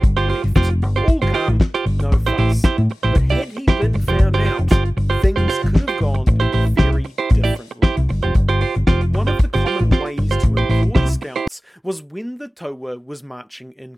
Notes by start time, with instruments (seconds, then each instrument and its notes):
0.03 fingered electric bass G1, muted clean electric guitar stroke, kick, closed hi-hat
0.17 clean electric guitar F4 G4 C5, closed hi-hat
0.28 clean electric guitar F4 G4 C5, open hi-hat
0.43 fingered electric bass G1, muted clean electric guitar stroke, closed hi-hat
0.56 fingered electric bass F1, clean electric guitar F4 G4 C5, kick, snare
0.70 muted clean electric guitar stroke, closed hi-hat
0.82 fingered electric bass G1, muted clean electric guitar stroke, open hi-hat
0.96 clean electric guitar F4 G4 C5, closed hi-hat
1.08 muted clean electric guitar stroke, kick, closed hi-hat
1.22 fingered electric bass G1, clean electric guitar F4 G4 C5, closed hi-hat
1.34 clean electric guitar F4 G4 C5, open hi-hat
1.48 fingered electric bass A1, closed hi-hat
1.60 muted clean electric guitar stroke, kick, snare
1.74 clean electric guitar F4 G4 C5, closed hi-hat
1.86 fingered electric bass G1, muted clean electric guitar stroke, open hi-hat
2.00 muted clean electric guitar stroke, closed hi-hat
2.12 fingered electric bass A1, muted clean electric guitar stroke, kick, closed hi-hat
2.26 clean electric guitar E4 G4 C5, closed hi-hat
2.38 fingered electric bass A1, clean electric guitar E4 G4 C5, open hi-hat
2.52 muted clean electric guitar stroke, closed hi-hat
2.64 clean electric guitar E4 G4 C5, muted fingered electric bass stroke, kick, snare
2.78 fingered electric bass A2, muted clean electric guitar stroke, closed hi-hat
2.90 muted clean electric guitar stroke, open hi-hat
3.03 fingered electric bass A1, clean electric guitar E4 G4 C5, closed hi-hat
3.15 fingered electric bass C2, muted clean electric guitar stroke, kick, closed hi-hat
3.30 clean electric guitar E4 G4 D5, closed hi-hat
3.41 muted clean electric guitar stroke, open hi-hat
3.55 muted clean electric guitar stroke, closed hi-hat
3.67 clean electric guitar E4 G4 C5, kick, snare
3.82 fingered electric bass A1, muted clean electric guitar stroke, closed hi-hat
3.93 fingered electric bass G1, muted clean electric guitar stroke, open hi-hat
4.07 fingered electric bass F1, clean electric guitar F4 G4 C5, closed hi-hat
4.19 fingered electric bass G1, muted clean electric guitar stroke, kick, closed hi-hat
4.33 clean electric guitar F4 G4 C5, closed hi-hat
4.45 clean electric guitar F4 G4 C5, open hi-hat
4.59 fingered electric bass F1, muted clean electric guitar stroke, closed hi-hat
4.71 fingered electric bass G1, clean electric guitar F4 G4 C5, kick, snare
4.85 muted clean electric guitar stroke, closed hi-hat
4.97 fingered electric bass G1, muted clean electric guitar stroke, open hi-hat
5.10 clean electric guitar F4 G4 C5, closed hi-hat
5.23 muted clean electric guitar stroke, kick, closed hi-hat
5.36 fingered electric bass F1, clean electric guitar F4 G4 C5, closed hi-hat
5.48 clean electric guitar F4 G4 C5, open hi-hat
5.63 fingered electric bass G1, muted clean electric guitar stroke, closed hi-hat
5.74 muted clean electric guitar stroke, kick, snare
5.88 clean electric guitar F4 G4 C5, closed hi-hat
6.00 fingered electric bass G1, muted clean electric guitar stroke, open hi-hat
6.14 muted clean electric guitar stroke, closed hi-hat
6.26 fingered electric bass A1, muted clean electric guitar stroke, kick, closed hi-hat
6.40 clean electric guitar E4 G4 C5, closed hi-hat
6.52 fingered electric bass A1, clean electric guitar E4 G4 C5, open hi-hat
6.66 muted clean electric guitar stroke, closed hi-hat
6.77 fingered electric bass C2, clean electric guitar E4 G4 C5, kick, snare
6.91 muted clean electric guitar stroke, closed hi-hat
7.04 muted clean electric guitar stroke, open hi-hat
7.18 clean electric guitar E4 G4 C5, closed hi-hat
7.30 fingered electric bass A1, muted clean electric guitar stroke, kick, closed hi-hat
7.44 clean electric guitar E4 G4 D5, closed hi-hat
7.55 muted clean electric guitar stroke, open hi-hat
7.70 muted clean electric guitar stroke, closed hi-hat
7.82 clean electric guitar E4 G4 C5, kick, snare
7.97 fingered electric bass C2, muted clean electric guitar stroke, closed hi-hat
8.09 fingered electric bass G1, muted clean electric guitar stroke, open hi-hat
8.22 fingered electric bass F1, clean electric guitar F4 G4 C5, closed hi-hat
8.35 fingered electric bass G1, muted clean electric guitar stroke, kick, closed hi-hat
8.49 clean electric guitar F4 G4 C5, closed hi-hat
8.61 clean electric guitar F4 G4 C5, open hi-hat
8.75 fingered electric bass G1, muted clean electric guitar stroke, closed hi-hat
8.87 fingered electric bass F1, clean electric guitar F4 G4 C5, kick, snare
9.01 muted clean electric guitar stroke, closed hi-hat
9.13 fingered electric bass G1, muted clean electric guitar stroke, open hi-hat
9.27 clean electric guitar F4 G4 C5, closed hi-hat
9.39 muted clean electric guitar stroke, kick, closed hi-hat
9.54 fingered electric bass G1, clean electric guitar F4 G4 C5, closed hi-hat
9.66 clean electric guitar F4 G4 C5, open hi-hat
9.79 fingered electric bass A1, muted clean electric guitar stroke, closed hi-hat
9.91 clean electric guitar F4 G4 C5, kick, snare
10.06 muted clean electric guitar stroke, closed hi-hat
10.17 fingered electric bass G1, muted clean electric guitar stroke, open hi-hat
10.31 clean electric guitar F4 G4 C5, closed hi-hat
10.43 fingered electric bass A1, muted clean electric guitar stroke, kick, closed hi-hat
10.57 clean electric guitar E4 G4 C5, closed hi-hat
10.69 fingered electric bass A1, clean electric guitar E4 G4 C5, open hi-hat
10.83 muted clean electric guitar stroke, closed hi-hat
10.95 fingered electric bass C2, clean electric guitar E4 G4 C5, kick, snare
11.09 muted clean electric guitar stroke, closed hi-hat
11.22 muted clean electric guitar stroke, open hi-hat
11.36 clean electric guitar E4 G4 C5, closed hi-hat